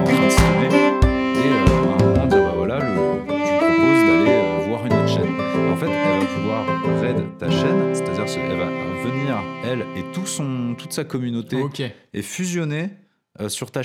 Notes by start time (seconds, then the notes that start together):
Already playing: C3 E3 G3 C4 E4 C5
0.06 C4, clap, tambourine
0.22 G3 C4 E4 C5 D5
0.37 C3 E3 G3 C4 E4 C5, kick, clap
0.69 G3 C4 D4 E4 C5, tambourine
1.02 C4 D5, kick
1.34 G3 C4 E4 C5, tambourine
1.51 C5
1.66 C3 E3 G3 C4 E4 C5, kick, snare, clap
1.82 G3 C4 E4 C5, high tom
1.98 G3 C4 E4 C5, mid tom
2.14 G3 C4 E4 C5, floor tom
2.30 G3 D4 G4 B4 G5
2.63 G3 B3 D4
2.78 G3 D4 E5
2.95 G3 D4 G4 B4
3.12 G3
3.29 G3 D4 D5
3.45 G3 D4
3.61 E4 E5
3.77 G3 D4
4.09 G3 D4 D5
4.25 G3 D4 G4 B4
4.58 G3 D4
4.90 A2 E3 G3 C4 E4 A4 E5
5.21 A2 E3 G3 C4
5.37 A2 E3 G3 D5
5.53 A2 E3 G3 C4 E4 A4
5.71 A2 E3 G3
5.85 A2 E3 G3 D4 C5
6.02 A2 E3 G3
6.21 C4 D5
6.35 A2 E3 G3
6.67 A2 E3 G3 C5
6.83 A2 E3 G3 C4 E4 A4
7.15 A2 E3 G3
7.44 C3
7.48 E3 G3 C4 C5
7.53 C4 E4
7.58 C5